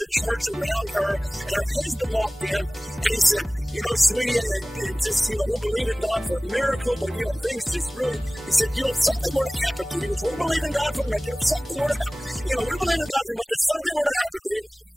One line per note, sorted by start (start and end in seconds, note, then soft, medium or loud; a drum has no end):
0.17 0.26 D2 medium
0.17 0.39 D3 medium
0.17 0.39 D4 medium
0.17 0.39 F#4 medium
0.17 13.09 A4 medium
0.17 0.39 A4 medium
0.17 0.39 B4 medium
0.17 kick loud
0.38 5.56 F#5 medium
0.38 open hi-hat loud
0.45 13.09 D5 medium
0.53 0.82 D2 medium
0.53 0.66 D3 medium
0.53 0.66 D4 medium
0.53 0.66 F#4 medium
0.53 0.66 A4 medium
0.53 0.66 D5 loud
0.64 kick loud
0.87 1.07 D3 medium
0.87 1.07 D4 medium
0.87 1.07 F#4 medium
0.87 1.07 A4 medium
0.87 1.07 B4 medium
0.87 open hi-hat medium
1.00 1.29 D2 medium
1.10 1.31 D3 medium
1.10 1.31 D4 medium
1.10 1.31 F#4 medium
1.10 1.31 A4 medium
1.10 1.31 B4 medium
1.10 kick loud
1.34 1.64 A1 medium
1.34 1.49 D3 medium
1.34 1.49 D4 medium
1.34 1.49 F#4 medium
1.34 1.49 A4 medium
1.34 1.49 B4 medium
1.34 open hi-hat medium
1.57 kick loud
1.71 1.99 D2 loud
1.81 open hi-hat medium
2.04 2.13 D2 medium
2.04 2.26 D3 medium
2.04 2.26 D4 medium
2.04 2.26 F#4 medium
2.04 2.26 A4 medium
2.04 2.26 B4 medium
2.04 kick loud
2.28 open hi-hat loud
2.41 2.69 D2 medium
2.41 2.53 D3 medium
2.41 2.53 D4 medium
2.41 2.53 F#4 medium
2.41 2.53 A4 medium
2.41 2.53 D5 loud
2.51 kick loud
2.74 2.95 D3 medium
2.74 2.95 D4 medium
2.74 2.95 F#4 medium
2.74 2.95 A4 medium
2.74 2.95 B4 medium
2.74 open hi-hat loud
2.88 3.16 D2 medium
2.98 3.18 D3 medium
2.98 3.18 D4 medium
2.98 3.18 F#4 medium
2.98 3.18 A4 medium
2.98 3.18 B4 medium
2.98 kick loud
3.21 3.51 A1 medium
3.21 3.37 D3 medium
3.21 3.36 D4 medium
3.21 3.36 F#4 medium
3.21 3.36 A4 medium
3.21 3.36 B4 medium
3.21 open hi-hat loud
3.45 kick loud
3.58 3.87 D2 loud
3.68 open hi-hat loud
3.92 4.01 B1 medium
3.92 4.14 B2 medium
3.92 4.14 D4 medium
3.92 4.14 F#4 medium
3.92 4.14 A4 medium
3.92 4.14 B4 medium
3.92 kick loud
4.15 open hi-hat loud
4.28 4.57 B1 medium
4.28 4.41 B2 medium
4.28 4.41 D4 medium
4.28 4.41 F#4 medium
4.28 4.41 A4 medium
4.28 4.41 D5 loud
4.38 kick loud
4.62 4.82 B2 medium
4.62 4.82 D4 medium
4.62 4.82 F#4 medium
4.62 4.82 A4 medium
4.62 4.82 B4 medium
4.62 open hi-hat loud
4.75 5.04 B1 medium
4.85 5.06 B2 medium
4.85 5.06 D4 medium
4.85 5.06 F#4 medium
4.85 5.06 A4 medium
4.85 5.06 B4 medium
4.85 kick loud
5.09 5.39 F#1 medium
5.09 5.24 B2 medium
5.09 5.24 D4 medium
5.09 5.24 F#4 medium
5.09 5.24 A4 medium
5.09 5.24 B4 medium
5.09 open hi-hat loud
5.32 kick loud
5.46 5.74 A1 loud
5.56 open hi-hat loud
5.79 5.88 A1 medium
5.79 6.01 A3 medium
5.79 6.01 E4 medium
5.79 6.01 G4 medium
5.79 6.01 A4 medium
5.79 6.01 C5 loud
5.79 kick loud
5.88 7.67 G5 medium
6.03 open hi-hat loud
6.16 6.44 A1 medium
6.16 6.28 A3 medium
6.16 6.28 E4 medium
6.16 6.28 G4 medium
6.16 6.28 A4 medium
6.16 6.28 D5 loud
6.26 kick loud
6.49 6.70 A3 medium
6.49 6.70 E4 medium
6.49 6.70 G4 medium
6.49 6.70 A4 medium
6.49 6.70 C5 medium
6.49 open hi-hat loud
6.63 6.91 A1 medium
6.73 6.93 A3 medium
6.73 6.93 E4 medium
6.73 6.93 G4 medium
6.73 6.93 A4 medium
6.73 6.93 C5 medium
6.73 kick loud
6.96 7.26 E2 medium
6.96 open hi-hat loud
7.10 7.22 A3 medium
7.10 7.22 E4 medium
7.10 7.22 G4 medium
7.10 7.22 A4 medium
7.10 7.22 C5 medium
7.20 kick loud
7.33 7.40 A1 medium
7.43 open hi-hat loud
7.67 7.76 D2 medium
7.67 7.89 D3 medium
7.67 7.89 D4 medium
7.67 7.89 F#4 medium
7.67 7.89 A4 medium
7.67 7.89 B4 medium
7.67 kick loud
7.67 closed hi-hat medium
7.80 closed hi-hat soft
7.90 13.06 F#5 medium
7.90 open hi-hat loud
8.03 8.32 D2 medium
8.03 8.16 D3 medium
8.03 8.16 D4 medium
8.03 8.16 F#4 medium
8.03 8.16 A4 medium
8.03 8.16 D5 loud
8.13 kick loud
8.13 snare loud
8.13 closed hi-hat medium
8.27 closed hi-hat soft
8.37 8.57 D3 medium
8.37 8.57 D4 medium
8.37 8.57 F#4 medium
8.37 8.57 A4 medium
8.37 8.57 B4 medium
8.37 open hi-hat loud
8.50 8.79 D2 medium
8.60 8.81 D3 medium
8.60 8.81 D4 medium
8.60 8.81 F#4 medium
8.60 8.81 A4 medium
8.60 8.81 B4 medium
8.60 kick loud
8.60 closed hi-hat medium
8.74 closed hi-hat soft
8.84 9.14 A1 medium
8.84 8.99 D3 medium
8.84 8.99 D4 medium
8.84 8.99 F#4 medium
8.84 8.99 A4 medium
8.84 8.99 B4 medium
8.84 open hi-hat loud
8.97 closed hi-hat soft
9.07 kick loud
9.07 snare loud
9.07 closed hi-hat medium
9.21 9.49 D2 loud
9.21 closed hi-hat soft
9.31 open hi-hat loud
9.54 9.63 D2 medium
9.54 9.76 D3 medium
9.54 9.76 D4 medium
9.54 9.76 F#4 medium
9.54 9.76 A4 medium
9.54 9.76 B4 loud
9.54 kick loud
9.54 closed hi-hat medium
9.68 closed hi-hat soft
9.78 open hi-hat medium
9.91 10.19 D2 medium
9.91 10.03 D3 medium
9.91 10.03 D4 medium
9.91 10.03 F#4 medium
9.91 10.03 A4 medium
9.91 10.03 D5 loud
10.01 kick loud
10.01 snare loud
10.01 closed hi-hat medium
10.14 closed hi-hat soft
10.24 10.45 D3 medium
10.24 10.45 D4 medium
10.24 10.45 F#4 medium
10.24 10.45 A4 medium
10.24 10.45 B4 medium
10.24 open hi-hat loud
10.38 10.66 D2 medium
10.48 10.68 D3 medium
10.48 10.68 D4 medium
10.48 10.68 F#4 medium
10.48 10.68 A4 medium
10.48 10.68 B4 medium
10.48 kick loud
10.48 closed hi-hat medium
10.61 closed hi-hat soft
10.71 11.01 A1 medium
10.71 10.87 D3 medium
10.71 10.87 D4 medium
10.71 10.87 F#4 medium
10.71 10.87 A4 medium
10.71 10.87 B4 medium
10.71 open hi-hat medium
10.85 closed hi-hat soft
10.95 kick loud
10.95 snare loud
10.95 closed hi-hat medium
11.08 11.37 D2 loud
11.08 closed hi-hat soft
11.18 open hi-hat loud
11.42 11.51 B1 medium
11.42 11.64 B2 medium
11.42 11.64 D4 medium
11.42 11.64 F#4 medium
11.42 11.64 A4 medium
11.42 11.64 B4 medium
11.42 kick loud
11.42 closed hi-hat medium
11.55 closed hi-hat soft
11.65 open hi-hat medium
11.78 12.07 B1 medium
11.78 11.91 B2 medium
11.78 11.91 D4 medium
11.78 11.91 F#4 medium
11.78 11.91 A4 medium
11.78 11.91 D5 loud
11.88 kick loud
11.88 snare loud
11.88 closed hi-hat medium
12.02 closed hi-hat medium
12.12 12.32 B2 medium
12.12 12.32 D4 medium
12.12 12.32 F#4 medium
12.12 12.32 A4 medium
12.12 12.32 B4 medium
12.12 open hi-hat medium
12.25 12.54 B1 medium
12.35 12.56 B2 medium
12.35 12.56 D4 medium
12.35 12.56 F#4 medium
12.35 12.56 A4 medium
12.35 12.56 B4 loud
12.35 kick loud
12.35 closed hi-hat medium
12.49 closed hi-hat soft
12.59 12.89 F#1 medium
12.59 12.74 B2 medium
12.59 12.74 D4 medium
12.59 12.74 F#4 medium
12.59 12.74 A4 medium
12.59 12.74 B4 medium
12.59 open hi-hat loud
12.72 closed hi-hat soft
12.82 kick loud
12.82 snare loud
12.82 closed hi-hat medium
12.96 13.09 A1 loud
12.96 closed hi-hat medium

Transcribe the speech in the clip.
the church around her, and her husband walked in, and he said, you know, sweetie, and, and just, you know, we believe in God for a miracle, but, you know, things just really, he said, you know, something would have happened to you. We believe in God for a miracle, something would have happened. You know, we believe in God for a miracle, something would have happened to you.